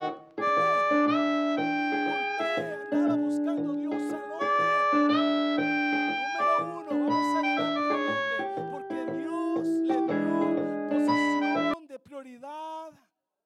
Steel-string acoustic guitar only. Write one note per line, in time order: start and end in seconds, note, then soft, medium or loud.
0.07 0.54 E2 medium
0.38 1.92 G#4 medium
0.57 1.03 E3 medium
0.90 2.09 D4 medium
1.06 1.53 B2 medium
1.57 2.04 E3 medium
1.92 2.39 G#4 medium
2.06 2.53 E2 medium
2.40 3.91 G#4 medium
2.57 3.04 E3 medium
2.92 4.12 D4 medium
3.07 3.54 B2 medium
3.57 4.04 E3 medium
3.91 4.41 G#4 medium
4.09 4.55 E2 medium
4.41 5.91 G#4 medium
4.58 5.05 E3 medium
4.92 6.07 D4 medium
5.09 5.55 B2 medium
5.58 6.04 E3 medium
5.92 6.07 G#4 medium
6.08 6.55 E2 medium
6.40 7.89 G#4 medium
6.58 7.05 E3 medium
6.90 8.06 D4 medium
7.07 7.54 B2 medium
7.58 8.04 E3 medium
7.90 8.06 G#4 medium
8.07 8.54 A2 medium
8.39 9.88 G4 medium
8.57 9.03 E3 medium
8.90 10.09 E4 medium
9.08 9.54 E3 medium
9.56 10.02 E3 medium
9.89 10.05 G4 medium
10.08 10.53 E2 medium
10.08 10.57 E3 medium
10.08 11.74 G#3 medium
10.08 10.90 D4 medium
10.08 10.41 G#4 medium
10.41 11.74 G#4 medium
10.57 11.03 E3 medium
10.91 11.74 D4 medium
11.07 11.52 B2 medium
11.55 11.74 E3 medium